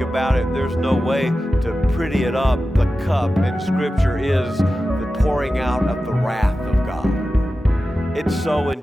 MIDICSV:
0, 0, Header, 1, 6, 480
1, 0, Start_track
1, 0, Key_signature, 4, "major"
1, 0, Tempo, 612245
1, 239, Time_signature, 4, 2, 24, 8
1, 6844, End_track
2, 0, Start_track
2, 0, Title_t, "Analog synth lead"
2, 0, Program_c, 0, 81
2, 0, Note_on_c, 0, 71, 95
2, 1439, Note_off_c, 0, 71, 0
2, 2639, Note_on_c, 0, 78, 111
2, 3088, Note_off_c, 0, 78, 0
2, 3118, Note_on_c, 0, 76, 100
2, 3226, Note_off_c, 0, 76, 0
2, 3357, Note_on_c, 0, 75, 102
2, 3836, Note_on_c, 0, 73, 92
2, 3847, Note_off_c, 0, 75, 0
2, 4077, Note_on_c, 0, 75, 98
2, 4089, Note_off_c, 0, 73, 0
2, 5518, Note_off_c, 0, 75, 0
2, 6479, Note_on_c, 0, 78, 94
2, 6844, Note_off_c, 0, 78, 0
2, 6844, End_track
3, 0, Start_track
3, 0, Title_t, "Analog polysynth"
3, 0, Program_c, 1, 90
3, 0, Note_on_c, 1, 59, 76
3, 0, Note_on_c, 1, 64, 72
3, 0, Note_on_c, 1, 68, 70
3, 0, Note_on_c, 1, 71, 86
3, 123, Note_off_c, 1, 59, 0
3, 123, Note_off_c, 1, 64, 0
3, 123, Note_off_c, 1, 68, 0
3, 123, Note_off_c, 1, 71, 0
3, 237, Note_on_c, 1, 59, 76
3, 238, Note_on_c, 1, 64, 71
3, 238, Note_on_c, 1, 68, 71
3, 238, Note_on_c, 1, 71, 87
3, 512, Note_off_c, 1, 59, 0
3, 512, Note_off_c, 1, 64, 0
3, 512, Note_off_c, 1, 68, 0
3, 512, Note_off_c, 1, 71, 0
3, 599, Note_on_c, 1, 59, 91
3, 599, Note_on_c, 1, 64, 82
3, 600, Note_on_c, 1, 68, 85
3, 600, Note_on_c, 1, 71, 98
3, 872, Note_off_c, 1, 59, 0
3, 873, Note_off_c, 1, 64, 0
3, 873, Note_off_c, 1, 68, 0
3, 873, Note_off_c, 1, 71, 0
3, 958, Note_on_c, 1, 64, 83
3, 958, Note_on_c, 1, 71, 99
3, 959, Note_on_c, 1, 59, 91
3, 959, Note_on_c, 1, 68, 81
3, 1232, Note_off_c, 1, 59, 0
3, 1232, Note_off_c, 1, 64, 0
3, 1232, Note_off_c, 1, 68, 0
3, 1232, Note_off_c, 1, 71, 0
3, 1318, Note_on_c, 1, 68, 82
3, 1318, Note_on_c, 1, 71, 95
3, 1319, Note_on_c, 1, 59, 90
3, 1319, Note_on_c, 1, 64, 81
3, 1592, Note_off_c, 1, 59, 0
3, 1592, Note_off_c, 1, 64, 0
3, 1592, Note_off_c, 1, 68, 0
3, 1592, Note_off_c, 1, 71, 0
3, 1679, Note_on_c, 1, 64, 84
3, 1679, Note_on_c, 1, 71, 102
3, 1680, Note_on_c, 1, 59, 91
3, 1680, Note_on_c, 1, 68, 85
3, 2044, Note_off_c, 1, 59, 0
3, 2044, Note_off_c, 1, 64, 0
3, 2044, Note_off_c, 1, 68, 0
3, 2044, Note_off_c, 1, 71, 0
3, 2160, Note_on_c, 1, 66, 85
3, 2160, Note_on_c, 1, 69, 84
3, 2161, Note_on_c, 1, 61, 91
3, 2161, Note_on_c, 1, 73, 101
3, 2433, Note_off_c, 1, 61, 0
3, 2433, Note_off_c, 1, 66, 0
3, 2433, Note_off_c, 1, 69, 0
3, 2433, Note_off_c, 1, 73, 0
3, 2519, Note_on_c, 1, 61, 75
3, 2519, Note_on_c, 1, 66, 70
3, 2519, Note_on_c, 1, 69, 67
3, 2520, Note_on_c, 1, 73, 83
3, 2792, Note_off_c, 1, 61, 0
3, 2792, Note_off_c, 1, 66, 0
3, 2793, Note_off_c, 1, 69, 0
3, 2793, Note_off_c, 1, 73, 0
3, 2879, Note_on_c, 1, 61, 78
3, 2879, Note_on_c, 1, 69, 70
3, 2879, Note_on_c, 1, 73, 83
3, 2880, Note_on_c, 1, 66, 68
3, 3153, Note_off_c, 1, 61, 0
3, 3153, Note_off_c, 1, 66, 0
3, 3153, Note_off_c, 1, 69, 0
3, 3153, Note_off_c, 1, 73, 0
3, 3239, Note_on_c, 1, 61, 77
3, 3239, Note_on_c, 1, 66, 68
3, 3239, Note_on_c, 1, 69, 69
3, 3239, Note_on_c, 1, 73, 81
3, 3512, Note_off_c, 1, 61, 0
3, 3512, Note_off_c, 1, 66, 0
3, 3512, Note_off_c, 1, 73, 0
3, 3513, Note_off_c, 1, 69, 0
3, 3599, Note_on_c, 1, 61, 77
3, 3599, Note_on_c, 1, 69, 71
3, 3600, Note_on_c, 1, 66, 72
3, 3600, Note_on_c, 1, 71, 86
3, 3830, Note_off_c, 1, 66, 0
3, 3830, Note_off_c, 1, 71, 0
3, 3839, Note_off_c, 1, 61, 0
3, 3839, Note_off_c, 1, 69, 0
3, 3839, Note_on_c, 1, 63, 78
3, 3839, Note_on_c, 1, 71, 75
3, 3839, Note_on_c, 1, 75, 88
3, 3840, Note_on_c, 1, 66, 74
3, 4319, Note_off_c, 1, 63, 0
3, 4319, Note_off_c, 1, 66, 0
3, 4319, Note_off_c, 1, 71, 0
3, 4319, Note_off_c, 1, 75, 0
3, 4438, Note_on_c, 1, 63, 75
3, 4438, Note_on_c, 1, 66, 68
3, 4438, Note_on_c, 1, 71, 68
3, 4438, Note_on_c, 1, 75, 83
3, 4712, Note_off_c, 1, 63, 0
3, 4712, Note_off_c, 1, 66, 0
3, 4712, Note_off_c, 1, 71, 0
3, 4712, Note_off_c, 1, 75, 0
3, 4798, Note_on_c, 1, 63, 90
3, 4798, Note_on_c, 1, 71, 84
3, 4798, Note_on_c, 1, 78, 100
3, 4799, Note_on_c, 1, 66, 85
3, 5072, Note_off_c, 1, 63, 0
3, 5072, Note_off_c, 1, 66, 0
3, 5072, Note_off_c, 1, 71, 0
3, 5072, Note_off_c, 1, 78, 0
3, 5159, Note_on_c, 1, 71, 83
3, 5159, Note_on_c, 1, 75, 99
3, 5160, Note_on_c, 1, 63, 90
3, 5160, Note_on_c, 1, 66, 83
3, 5432, Note_off_c, 1, 71, 0
3, 5433, Note_off_c, 1, 63, 0
3, 5433, Note_off_c, 1, 66, 0
3, 5433, Note_off_c, 1, 75, 0
3, 5518, Note_on_c, 1, 66, 86
3, 5518, Note_on_c, 1, 71, 85
3, 5518, Note_on_c, 1, 75, 104
3, 5519, Note_on_c, 1, 63, 95
3, 5883, Note_off_c, 1, 63, 0
3, 5883, Note_off_c, 1, 66, 0
3, 5883, Note_off_c, 1, 71, 0
3, 5883, Note_off_c, 1, 75, 0
3, 5999, Note_on_c, 1, 68, 88
3, 5999, Note_on_c, 1, 71, 81
3, 5999, Note_on_c, 1, 76, 104
3, 6000, Note_on_c, 1, 64, 95
3, 6181, Note_off_c, 1, 68, 0
3, 6181, Note_off_c, 1, 71, 0
3, 6181, Note_off_c, 1, 76, 0
3, 6182, Note_off_c, 1, 64, 0
3, 6238, Note_on_c, 1, 64, 89
3, 6238, Note_on_c, 1, 68, 84
3, 6238, Note_on_c, 1, 71, 83
3, 6238, Note_on_c, 1, 76, 100
3, 6512, Note_off_c, 1, 64, 0
3, 6512, Note_off_c, 1, 68, 0
3, 6512, Note_off_c, 1, 71, 0
3, 6512, Note_off_c, 1, 76, 0
3, 6599, Note_on_c, 1, 68, 71
3, 6599, Note_on_c, 1, 76, 82
3, 6600, Note_on_c, 1, 64, 73
3, 6600, Note_on_c, 1, 71, 70
3, 6844, Note_off_c, 1, 64, 0
3, 6844, Note_off_c, 1, 68, 0
3, 6844, Note_off_c, 1, 71, 0
3, 6844, Note_off_c, 1, 76, 0
3, 6844, End_track
4, 0, Start_track
4, 0, Title_t, "Analog synth pad"
4, 0, Program_c, 2, 89
4, 0, Note_on_c, 2, 52, 78
4, 0, Note_on_c, 2, 56, 73
4, 0, Note_on_c, 2, 59, 70
4, 0, Note_on_c, 2, 66, 87
4, 2128, Note_off_c, 2, 52, 0
4, 2129, Note_off_c, 2, 56, 0
4, 2129, Note_off_c, 2, 59, 0
4, 2129, Note_off_c, 2, 66, 0
4, 2162, Note_on_c, 2, 57, 73
4, 2163, Note_on_c, 2, 49, 75
4, 2163, Note_on_c, 2, 54, 72
4, 2163, Note_on_c, 2, 66, 89
4, 3824, Note_off_c, 2, 49, 0
4, 3824, Note_off_c, 2, 54, 0
4, 3841, Note_on_c, 2, 51, 82
4, 3841, Note_on_c, 2, 59, 73
4, 5969, Note_off_c, 2, 57, 0
4, 5970, Note_off_c, 2, 66, 0
4, 5978, Note_off_c, 2, 51, 0
4, 5978, Note_off_c, 2, 59, 0
4, 5999, Note_on_c, 2, 52, 79
4, 5999, Note_on_c, 2, 56, 73
4, 5999, Note_on_c, 2, 59, 73
4, 5999, Note_on_c, 2, 66, 84
4, 6844, Note_off_c, 2, 52, 0
4, 6844, Note_off_c, 2, 56, 0
4, 6844, Note_off_c, 2, 59, 0
4, 6844, Note_off_c, 2, 66, 0
4, 6844, End_track
5, 0, Start_track
5, 0, Title_t, "Analog synth bass"
5, 0, Program_c, 3, 38
5, 0, Note_on_c, 3, 39, 88
5, 87, Note_off_c, 3, 39, 0
5, 239, Note_on_c, 3, 40, 102
5, 327, Note_off_c, 3, 40, 0
5, 479, Note_on_c, 3, 40, 107
5, 567, Note_off_c, 3, 40, 0
5, 599, Note_on_c, 3, 40, 92
5, 687, Note_off_c, 3, 40, 0
5, 719, Note_on_c, 3, 40, 103
5, 808, Note_off_c, 3, 40, 0
5, 961, Note_on_c, 3, 52, 101
5, 1049, Note_off_c, 3, 52, 0
5, 1200, Note_on_c, 3, 40, 100
5, 1288, Note_off_c, 3, 40, 0
5, 1439, Note_on_c, 3, 40, 102
5, 1527, Note_off_c, 3, 40, 0
5, 1681, Note_on_c, 3, 39, 99
5, 1768, Note_off_c, 3, 39, 0
5, 1921, Note_on_c, 3, 37, 94
5, 2008, Note_off_c, 3, 37, 0
5, 2160, Note_on_c, 3, 42, 109
5, 2248, Note_off_c, 3, 42, 0
5, 2402, Note_on_c, 3, 42, 97
5, 2489, Note_off_c, 3, 42, 0
5, 2521, Note_on_c, 3, 42, 94
5, 2608, Note_off_c, 3, 42, 0
5, 2641, Note_on_c, 3, 42, 103
5, 2729, Note_off_c, 3, 42, 0
5, 2880, Note_on_c, 3, 54, 93
5, 2968, Note_off_c, 3, 54, 0
5, 3119, Note_on_c, 3, 42, 102
5, 3207, Note_off_c, 3, 42, 0
5, 3359, Note_on_c, 3, 42, 91
5, 3447, Note_off_c, 3, 42, 0
5, 3600, Note_on_c, 3, 42, 107
5, 3688, Note_off_c, 3, 42, 0
5, 3839, Note_on_c, 3, 35, 101
5, 3927, Note_off_c, 3, 35, 0
5, 4079, Note_on_c, 3, 35, 107
5, 4167, Note_off_c, 3, 35, 0
5, 4319, Note_on_c, 3, 35, 89
5, 4407, Note_off_c, 3, 35, 0
5, 4440, Note_on_c, 3, 35, 98
5, 4528, Note_off_c, 3, 35, 0
5, 4558, Note_on_c, 3, 35, 102
5, 4647, Note_off_c, 3, 35, 0
5, 4798, Note_on_c, 3, 47, 94
5, 4887, Note_off_c, 3, 47, 0
5, 5040, Note_on_c, 3, 35, 105
5, 5128, Note_off_c, 3, 35, 0
5, 5279, Note_on_c, 3, 35, 93
5, 5367, Note_off_c, 3, 35, 0
5, 5519, Note_on_c, 3, 33, 101
5, 5607, Note_off_c, 3, 33, 0
5, 5760, Note_on_c, 3, 35, 89
5, 5848, Note_off_c, 3, 35, 0
5, 5999, Note_on_c, 3, 40, 108
5, 6087, Note_off_c, 3, 40, 0
5, 6240, Note_on_c, 3, 40, 107
5, 6328, Note_off_c, 3, 40, 0
5, 6479, Note_on_c, 3, 40, 105
5, 6567, Note_off_c, 3, 40, 0
5, 6719, Note_on_c, 3, 40, 98
5, 6807, Note_off_c, 3, 40, 0
5, 6844, End_track
6, 0, Start_track
6, 0, Title_t, "Drums"
6, 0, Note_on_c, 9, 42, 68
6, 77, Note_off_c, 9, 42, 0
6, 118, Note_on_c, 9, 42, 53
6, 197, Note_off_c, 9, 42, 0
6, 237, Note_on_c, 9, 42, 77
6, 238, Note_on_c, 9, 36, 112
6, 316, Note_off_c, 9, 42, 0
6, 317, Note_off_c, 9, 36, 0
6, 360, Note_on_c, 9, 42, 53
6, 438, Note_off_c, 9, 42, 0
6, 478, Note_on_c, 9, 42, 77
6, 556, Note_off_c, 9, 42, 0
6, 598, Note_on_c, 9, 42, 44
6, 676, Note_off_c, 9, 42, 0
6, 717, Note_on_c, 9, 38, 111
6, 795, Note_off_c, 9, 38, 0
6, 840, Note_on_c, 9, 42, 51
6, 919, Note_off_c, 9, 42, 0
6, 960, Note_on_c, 9, 42, 79
6, 1039, Note_off_c, 9, 42, 0
6, 1081, Note_on_c, 9, 42, 46
6, 1159, Note_off_c, 9, 42, 0
6, 1200, Note_on_c, 9, 36, 90
6, 1200, Note_on_c, 9, 42, 75
6, 1278, Note_off_c, 9, 36, 0
6, 1278, Note_off_c, 9, 42, 0
6, 1320, Note_on_c, 9, 42, 51
6, 1398, Note_off_c, 9, 42, 0
6, 1439, Note_on_c, 9, 36, 91
6, 1439, Note_on_c, 9, 42, 68
6, 1517, Note_off_c, 9, 36, 0
6, 1517, Note_off_c, 9, 42, 0
6, 1561, Note_on_c, 9, 42, 67
6, 1640, Note_off_c, 9, 42, 0
6, 1682, Note_on_c, 9, 38, 120
6, 1760, Note_off_c, 9, 38, 0
6, 1800, Note_on_c, 9, 42, 49
6, 1879, Note_off_c, 9, 42, 0
6, 1920, Note_on_c, 9, 36, 83
6, 1920, Note_on_c, 9, 42, 66
6, 1998, Note_off_c, 9, 36, 0
6, 1998, Note_off_c, 9, 42, 0
6, 2040, Note_on_c, 9, 42, 54
6, 2118, Note_off_c, 9, 42, 0
6, 2159, Note_on_c, 9, 36, 116
6, 2159, Note_on_c, 9, 42, 75
6, 2238, Note_off_c, 9, 36, 0
6, 2238, Note_off_c, 9, 42, 0
6, 2280, Note_on_c, 9, 42, 55
6, 2359, Note_off_c, 9, 42, 0
6, 2399, Note_on_c, 9, 42, 76
6, 2477, Note_off_c, 9, 42, 0
6, 2520, Note_on_c, 9, 42, 45
6, 2598, Note_off_c, 9, 42, 0
6, 2637, Note_on_c, 9, 38, 111
6, 2715, Note_off_c, 9, 38, 0
6, 2760, Note_on_c, 9, 42, 52
6, 2838, Note_off_c, 9, 42, 0
6, 2879, Note_on_c, 9, 42, 80
6, 2958, Note_off_c, 9, 42, 0
6, 3000, Note_on_c, 9, 42, 46
6, 3078, Note_off_c, 9, 42, 0
6, 3119, Note_on_c, 9, 42, 74
6, 3120, Note_on_c, 9, 36, 91
6, 3197, Note_off_c, 9, 42, 0
6, 3198, Note_off_c, 9, 36, 0
6, 3238, Note_on_c, 9, 42, 52
6, 3317, Note_off_c, 9, 42, 0
6, 3358, Note_on_c, 9, 42, 68
6, 3437, Note_off_c, 9, 42, 0
6, 3480, Note_on_c, 9, 42, 67
6, 3559, Note_off_c, 9, 42, 0
6, 3601, Note_on_c, 9, 38, 124
6, 3680, Note_off_c, 9, 38, 0
6, 3719, Note_on_c, 9, 42, 47
6, 3797, Note_off_c, 9, 42, 0
6, 3839, Note_on_c, 9, 42, 65
6, 3917, Note_off_c, 9, 42, 0
6, 3960, Note_on_c, 9, 42, 55
6, 4038, Note_off_c, 9, 42, 0
6, 4078, Note_on_c, 9, 42, 74
6, 4079, Note_on_c, 9, 36, 108
6, 4157, Note_off_c, 9, 36, 0
6, 4157, Note_off_c, 9, 42, 0
6, 4200, Note_on_c, 9, 42, 55
6, 4278, Note_off_c, 9, 42, 0
6, 4317, Note_on_c, 9, 42, 76
6, 4395, Note_off_c, 9, 42, 0
6, 4439, Note_on_c, 9, 42, 45
6, 4518, Note_off_c, 9, 42, 0
6, 4556, Note_on_c, 9, 38, 113
6, 4634, Note_off_c, 9, 38, 0
6, 4679, Note_on_c, 9, 42, 53
6, 4757, Note_off_c, 9, 42, 0
6, 4798, Note_on_c, 9, 42, 79
6, 4877, Note_off_c, 9, 42, 0
6, 4919, Note_on_c, 9, 42, 46
6, 4998, Note_off_c, 9, 42, 0
6, 5039, Note_on_c, 9, 36, 91
6, 5039, Note_on_c, 9, 42, 73
6, 5118, Note_off_c, 9, 36, 0
6, 5118, Note_off_c, 9, 42, 0
6, 5160, Note_on_c, 9, 42, 51
6, 5238, Note_off_c, 9, 42, 0
6, 5279, Note_on_c, 9, 36, 89
6, 5279, Note_on_c, 9, 42, 68
6, 5357, Note_off_c, 9, 36, 0
6, 5357, Note_off_c, 9, 42, 0
6, 5401, Note_on_c, 9, 42, 66
6, 5480, Note_off_c, 9, 42, 0
6, 5521, Note_on_c, 9, 38, 120
6, 5600, Note_off_c, 9, 38, 0
6, 5640, Note_on_c, 9, 42, 49
6, 5719, Note_off_c, 9, 42, 0
6, 5760, Note_on_c, 9, 36, 82
6, 5760, Note_on_c, 9, 46, 65
6, 5838, Note_off_c, 9, 36, 0
6, 5838, Note_off_c, 9, 46, 0
6, 5880, Note_on_c, 9, 42, 52
6, 5958, Note_off_c, 9, 42, 0
6, 6000, Note_on_c, 9, 36, 115
6, 6000, Note_on_c, 9, 49, 94
6, 6078, Note_off_c, 9, 36, 0
6, 6078, Note_off_c, 9, 49, 0
6, 6122, Note_on_c, 9, 42, 54
6, 6201, Note_off_c, 9, 42, 0
6, 6240, Note_on_c, 9, 42, 78
6, 6318, Note_off_c, 9, 42, 0
6, 6359, Note_on_c, 9, 42, 45
6, 6438, Note_off_c, 9, 42, 0
6, 6477, Note_on_c, 9, 38, 111
6, 6556, Note_off_c, 9, 38, 0
6, 6600, Note_on_c, 9, 42, 53
6, 6678, Note_off_c, 9, 42, 0
6, 6720, Note_on_c, 9, 42, 78
6, 6799, Note_off_c, 9, 42, 0
6, 6844, End_track
0, 0, End_of_file